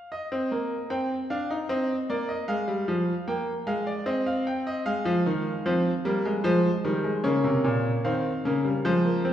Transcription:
0.12 0.88 D#5 medium
0.32 0.51 C4 medium
0.52 0.76 A#3 medium
0.90 1.15 C4 medium
0.90 1.15 G5 medium
1.30 1.49 D4 medium
1.30 1.55 F5 medium
1.50 1.69 D#4 medium
1.69 1.94 C4 medium
1.69 1.94 D#5 medium
2.10 2.34 A#3 medium
2.10 2.28 D5 medium
2.29 2.48 D#5 medium
2.48 2.67 G#3 medium
2.48 3.24 F5 medium
2.68 2.87 G3 medium
2.88 3.12 F3 medium
3.28 3.52 A#3 medium
3.28 3.52 G5 medium
3.67 3.91 G#3 medium
3.67 3.86 F5 medium
3.87 4.05 D5 medium
4.06 4.83 C4 medium
4.06 4.25 D#5 medium
4.27 4.45 F5 medium
4.47 4.65 G5 medium
4.67 4.85 D#5 medium
4.86 5.63 G#3 medium
4.86 6.41 F5 medium
5.05 5.24 F3 medium
5.26 5.50 D#3 medium
5.66 5.90 F3 medium
5.66 5.90 C4 medium
6.05 6.24 G3 medium
6.05 6.30 A#3 medium
6.25 6.43 G#3 medium
6.44 6.69 F3 medium
6.44 6.69 G#3 medium
6.44 7.22 C5 medium
6.84 7.09 D#3 medium
6.84 7.04 G3 medium
7.04 7.24 G#3 medium
7.24 7.44 C#3 medium
7.24 8.02 A#3 medium
7.24 8.02 C#5 medium
7.44 7.64 C3 medium
7.64 7.89 A#2 medium
8.04 8.29 D#3 medium
8.04 8.30 C4 medium
8.04 8.82 F5 medium
8.45 8.70 C#3 medium
8.45 8.64 A#3 medium
8.64 8.84 G3 medium
8.85 9.32 F3 medium
8.85 9.04 G#3 medium
8.85 9.32 C5 medium
9.05 9.24 A#3 medium
9.25 9.32 C4 medium

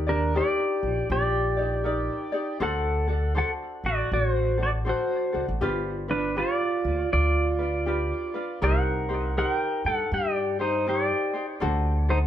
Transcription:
0.00 0.39 D#2 loud
0.07 0.34 D4 medium
0.07 0.34 G4 soft
0.07 0.37 A#4 medium
0.07 0.35 D5 soft
0.34 1.57 D#4 medium
0.34 1.57 G4 medium
0.34 1.07 G4 medium
0.34 1.58 A#4 medium
0.34 1.57 D5 medium
0.34 1.11 D5 medium
0.83 1.01 A#1 medium
1.10 2.08 A#1 medium
1.10 2.58 G4 medium
1.10 2.63 D5 medium
1.57 1.84 D#4 soft
1.57 1.84 G4 soft
1.57 1.85 D5 soft
1.84 2.33 D#4 medium
1.84 2.32 G4 medium
1.84 2.33 A#4 medium
1.84 2.31 D5 medium
2.32 2.60 D#4 soft
2.32 2.61 G4 medium
2.32 2.60 D5 medium
2.60 3.40 D2 medium
2.60 3.08 D4 medium
2.60 3.07 F#4 medium
2.60 3.06 A4 medium
2.60 3.33 A4 medium
2.60 3.07 C5 medium
2.60 3.33 F#5 medium
3.08 3.34 D4 soft
3.08 3.35 F#4 soft
3.08 3.34 A4 soft
3.35 4.59 D4 medium
3.35 4.57 F#4 medium
3.35 4.56 A4 medium
3.35 3.50 A4 medium
3.35 4.57 C5 medium
3.35 3.51 F#5 medium
3.84 4.02 A1 medium
3.84 4.11 F#4 medium
3.84 4.13 D5 medium
4.12 4.91 A1 medium
4.12 4.57 F#4 medium
4.12 4.31 C#5 medium
4.31 4.61 C5 medium
4.58 4.85 D4 soft
4.58 4.85 F#4 soft
4.58 4.84 A4 soft
4.63 4.70 F#4 medium
4.63 4.70 D5 medium
4.85 5.33 D4 medium
4.85 5.33 F#4 medium
4.85 5.31 A4 medium
4.85 5.32 C5 medium
4.89 5.45 F#4 medium
4.89 5.45 C5 medium
5.33 5.47 C2 medium
5.33 5.60 D4 soft
5.33 5.61 F#4 soft
5.33 5.61 A4 soft
5.48 5.61 A1 medium
5.61 6.41 G1 loud
5.61 6.09 D4 medium
5.61 6.08 F4 medium
5.61 6.09 G4 medium
5.61 6.07 B4 medium
6.08 6.36 D4 soft
6.08 6.36 D4 medium
6.08 6.36 F4 soft
6.08 6.36 B4 soft
6.08 6.37 B4 medium
6.36 7.60 D4 medium
6.36 7.59 F4 medium
6.36 7.09 F4 medium
6.36 7.63 G4 medium
6.36 7.58 B4 medium
6.36 7.12 D5 medium
6.85 7.02 D2 medium
7.13 8.10 D2 medium
7.13 8.59 F4 medium
7.13 8.63 D5 loud
7.59 7.85 D4 soft
7.59 7.86 F4 soft
7.59 7.87 B4 soft
7.86 8.34 D4 medium
7.86 8.34 F4 medium
7.86 8.34 G4 medium
7.86 8.33 B4 medium
8.34 8.62 D4 soft
8.34 8.62 F4 soft
8.34 8.62 B4 medium
8.62 9.42 C2 loud
8.62 9.10 D#4 medium
8.62 9.08 G4 medium
8.62 9.10 A#4 medium
8.62 9.34 A#4 medium
8.62 9.08 C5 medium
8.62 9.39 F#5 loud
9.09 9.36 D#4 soft
9.09 9.36 G4 soft
9.09 9.37 C5 soft
9.37 10.59 D#4 medium
9.37 10.59 G4 medium
9.37 9.82 A#4 medium
9.37 10.59 C5 medium
9.37 9.52 F#5 loud
9.52 9.87 G5 loud
9.84 10.02 G2 medium
9.84 10.12 A4 medium
9.84 10.14 F#5 medium
10.12 11.09 G2 medium
10.12 10.57 G4 medium
10.12 10.61 D5 loud
10.59 10.86 D#4 soft
10.59 10.86 D#4 medium
10.59 10.87 G4 soft
10.59 10.86 C5 medium
10.59 10.89 C5 medium
10.86 11.34 D#4 medium
10.86 11.33 G4 medium
10.86 11.45 G4 medium
10.86 11.34 A#4 medium
10.86 11.32 C5 medium
10.86 11.46 D5 medium
11.34 11.61 D#4 soft
11.34 11.61 G4 soft
11.34 11.59 C5 soft
11.60 12.27 D2 loud
11.60 12.09 D4 medium
11.60 12.08 F#4 loud
11.60 12.07 A4 medium
11.60 12.08 C5 medium
12.09 12.18 D#4 medium
12.09 12.27 F#4 soft
12.09 12.27 A4 medium
12.09 12.18 C5 medium

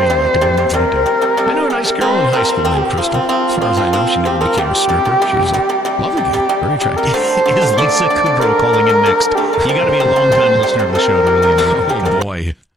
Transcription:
0.00 0.76 C5 loud
0.10 0.36 C3 medium
0.10 0.36 G3 medium
0.41 0.55 C3 medium
0.41 0.55 G3 medium
0.57 0.71 C3 medium
0.57 0.71 G3 medium
0.73 1.00 C3 medium
0.73 1.00 G3 medium
0.73 1.73 A#4 medium
1.06 1.19 C3 medium
1.06 1.19 G3 medium
1.21 1.35 C3 medium
1.21 1.35 G3 medium
1.37 1.63 C3 medium
1.37 1.64 G3 medium
1.70 1.83 C3 medium
1.70 1.83 G3 medium
1.70 1.89 G4 medium
1.85 1.99 C3 medium
1.85 1.99 G3 medium
1.85 2.02 A#4 medium
2.01 2.27 F3 medium
2.01 2.27 C4 loud
2.01 2.37 C5 loud
2.33 2.46 F3 medium
2.33 2.46 C4 medium
2.33 2.69 A#4 medium
2.49 2.62 F3 medium
2.49 2.62 C4 medium
2.65 2.91 F3 medium
2.65 2.91 C4 loud
2.65 3.00 G4 medium
2.97 3.10 F3 medium
2.97 3.11 C4 medium
2.97 3.30 F4 medium
3.14 3.27 F3 medium
3.14 3.27 C4 medium
3.29 3.55 F3 medium
3.29 3.55 C4 medium
3.29 4.27 F4 medium
3.61 3.74 F3 medium
3.61 3.74 C4 medium
3.77 3.90 F3 medium
3.77 3.90 C4 medium
3.93 4.19 F3 medium
3.93 4.19 C4 loud
4.25 4.38 F3 medium
4.25 4.38 C4 medium
4.25 4.43 G4 medium
4.41 4.54 F3 medium
4.41 4.54 C4 medium
4.41 4.59 A#4 medium
4.57 4.83 C3 medium
4.57 4.83 G3 medium
4.57 5.85 G4 loud
4.89 5.02 C3 medium
4.89 5.02 G3 medium
5.05 5.18 C3 medium
5.05 5.18 G3 medium
5.22 5.47 C3 medium
5.22 5.47 G3 loud
5.53 5.66 C3 medium
5.53 5.66 G3 medium
5.69 5.82 C3 medium
5.69 5.82 G3 medium
5.85 6.10 C3 medium
5.85 6.11 G3 medium
5.85 6.77 G4 loud
6.17 6.30 C3 medium
6.17 6.30 G3 medium
6.33 6.46 C3 medium
6.33 6.46 G3 medium
6.49 6.74 C3 medium
6.49 6.74 G3 medium
6.81 6.94 C3 medium
6.81 6.94 G3 medium
6.81 6.98 G4 medium
6.97 7.10 C3 medium
6.97 7.10 G3 medium
6.97 7.15 A#4 medium
7.13 7.38 D3 medium
7.13 7.38 A3 medium
7.13 7.78 C5 loud
7.46 7.58 D3 medium
7.46 7.58 A3 medium
7.62 7.74 D3 medium
7.62 7.74 A3 medium
7.76 8.02 D3 medium
7.76 8.03 A3 medium
7.76 8.41 D5 loud
8.10 8.22 D3 medium
8.10 8.22 A3 medium
8.26 8.37 D3 medium
8.26 8.38 A3 medium
8.40 8.66 D3 medium
8.40 8.66 A3 medium
8.40 9.36 A#4 loud
8.73 8.85 D3 medium
8.73 8.85 A3 medium
8.89 9.01 D3 medium
8.89 9.01 A3 medium
9.06 9.30 D3 medium
9.06 9.30 A3 medium
9.35 9.49 D3 medium
9.35 9.49 A3 medium
9.35 9.52 G4 medium
9.50 9.65 D3 medium
9.50 9.65 A3 medium
9.50 9.67 A#4 medium
9.66 9.93 C3 medium
9.66 9.93 G3 medium
9.66 10.93 C5 loud
10.00 10.12 C3 medium
10.00 10.12 G3 medium
10.16 10.28 C3 medium
10.16 10.28 G3 medium
10.32 10.56 C3 medium
10.32 10.56 G3 medium
10.63 10.75 C3 medium
10.63 10.75 G3 medium
10.79 10.91 C3 medium
10.79 10.91 G3 medium
10.94 11.20 C3 medium
10.94 11.20 G3 medium
10.94 11.91 A#4 loud
11.27 11.39 C3 medium
11.27 11.39 G3 medium
11.42 11.55 C3 medium
11.42 11.55 G3 medium
11.58 11.83 C3 medium
11.58 11.83 G3 loud
11.89 12.02 C3 medium
11.89 12.02 G3 medium
11.89 12.07 G4 medium
12.05 12.18 C3 medium
12.05 12.18 G3 medium
12.05 12.22 A#4 medium

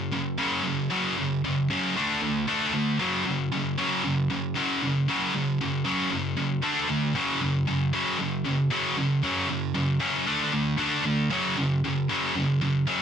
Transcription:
0.00 0.10 F#2 medium
0.00 0.11 C#3 medium
0.12 0.36 F#2 medium
0.12 0.37 C#3 medium
0.38 0.63 F#2 loud
0.38 0.63 C#3 loud
0.38 0.64 F#3 loud
0.64 0.88 F#2 medium
0.64 0.88 C#3 medium
0.90 1.15 F#2 medium
0.90 1.16 C#3 medium
0.90 1.16 F#3 medium
1.18 1.41 F#2 medium
1.18 1.41 C#3 medium
1.44 1.67 F#2 medium
1.44 1.68 C#3 medium
1.70 1.94 F#2 loud
1.70 1.95 C#3 medium
1.70 1.95 F#3 medium
1.96 2.20 D3 medium
1.96 2.21 A3 loud
1.96 2.21 D4 medium
2.22 2.45 D3 medium
2.22 2.45 A3 medium
2.48 2.72 D3 medium
2.48 2.73 A3 loud
2.48 2.73 D4 loud
2.74 2.97 D3 medium
2.74 2.97 A3 medium
3.00 3.24 F#2 medium
3.00 3.25 C#3 medium
3.00 3.25 F#3 loud
3.26 3.49 F#2 medium
3.26 3.49 C#3 medium
3.52 3.75 F#2 medium
3.52 3.76 C#3 medium
3.78 4.02 F#2 medium
3.78 4.03 C#3 loud
3.78 4.03 F#3 loud
4.04 4.27 F#2 medium
4.04 4.27 C#3 medium
4.30 4.53 F#2 medium
4.30 4.53 C#3 medium
4.55 4.80 F#2 medium
4.55 4.80 C#3 loud
4.55 4.81 F#3 loud
4.82 5.05 F#2 medium
4.82 5.06 C#3 medium
5.08 5.32 F#2 medium
5.08 5.33 C#3 medium
5.08 5.33 F#3 loud
5.34 5.57 F#2 medium
5.34 5.57 C#3 medium
5.61 5.83 F#2 medium
5.61 5.84 C#3 medium
5.85 6.09 F#2 loud
5.85 6.10 C#3 loud
5.85 6.10 F#3 loud
6.11 6.35 F#2 medium
6.11 6.35 C#3 medium
6.37 6.61 F#2 medium
6.37 6.61 C#3 medium
6.62 6.87 D3 medium
6.62 6.88 A3 loud
6.62 6.88 D4 loud
6.89 7.13 D3 medium
6.89 7.12 A3 medium
7.15 7.40 F#2 medium
7.15 7.40 C#3 loud
7.15 7.40 F#3 medium
7.41 7.65 F#2 medium
7.41 7.65 C#3 medium
7.67 7.91 F#2 medium
7.67 7.91 C#3 medium
7.93 8.18 F#2 loud
7.93 8.18 C#3 medium
7.93 8.18 F#3 loud
8.19 8.42 F#2 medium
8.19 8.43 C#3 loud
8.45 8.68 F#2 medium
8.45 8.69 C#3 medium
8.70 8.95 F#2 loud
8.70 8.96 C#3 loud
8.70 8.96 F#3 loud
8.97 9.20 F#2 medium
8.97 9.21 C#3 medium
9.23 9.48 F#2 medium
9.23 9.48 C#3 medium
9.23 9.48 F#3 medium
9.49 9.72 F#2 medium
9.49 9.73 C#3 medium
9.74 9.98 F#2 medium
9.74 9.98 C#3 medium
10.00 10.25 F#2 medium
10.00 10.25 C#3 medium
10.00 10.26 F#3 loud
10.26 10.51 D3 loud
10.26 10.51 A3 loud
10.26 10.52 D4 loud
10.52 10.76 D3 medium
10.52 10.76 A3 medium
10.78 11.03 D3 loud
10.78 11.03 A3 loud
10.78 11.04 D4 loud
11.05 11.28 D3 medium
11.05 11.29 A3 medium
11.31 11.55 F#2 medium
11.31 11.56 C#3 medium
11.31 11.56 F#3 loud
11.57 11.81 F#2 medium
11.57 11.81 C#3 medium
11.84 12.07 F#2 medium
11.84 12.07 C#3 medium
12.09 12.34 F#2 medium
12.09 12.34 C#3 loud
12.09 12.34 F#3 loud
12.36 12.59 F#2 medium
12.36 12.59 C#3 medium
12.61 12.85 F#2 medium
12.61 12.85 C#3 medium
12.87 13.01 F#2 loud
12.87 13.01 C#3 loud
12.87 13.01 F#3 loud

